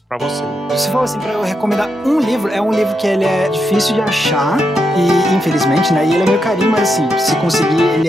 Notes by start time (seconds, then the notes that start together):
0.20 G2 D3 B3 D4
0.69 G2 D3 B3 D4
1.20 G2 E3 B3 E4
1.71 G2 E3 B3 E4
2.22 A2 E3 C4 E4
2.73 A2 E3 C4 E4
3.23 A2 D3 A3 F#4
3.73 A2 D3 A3 F#4
4.07 D5
4.24 G2 D3 B3 D4 B4
4.40 G2 D3 B3 D4
4.57 G2 D3 B3 D4 A4
4.75 G2 D3 B3 D4 G4
4.91 G2 D3 B3 D4
5.08 G2 D3 B3 D4 G4
5.25 G2 E3 B3 E4 F#4
5.42 G2 E3 B3 E4
5.51 E4
5.59 G2 E3 B3 E4 G4
5.75 G2 E3 B3 E4 G4
5.93 G2 E3 B3 E4
6.08 G2 E3 B3 E4 C5
6.26 A2 E3 C4 E4 B4
6.43 A2 E3 C4 E4
6.59 A2 E3 C4 E4 A4
6.76 A2 E3 C4 E4 G4
6.94 A2 E3 C4 E4
7.10 A2 E3 C4 E4 G4
7.27 A2 D3 A3 F#4
7.43 A2 D3 A3 F#4
7.54 A4
7.61 A2 D3 A3 F#4 G4
7.78 A2 D3 A3 F#4 A4
7.95 A2 D3 A3 F#4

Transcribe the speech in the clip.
para vocês. Se for assim, para eu recomendar um livro, é um livro que ele é difícil de achar. E, infelizmente, né? E ele é meio carinho, mas assim, se conseguir, ele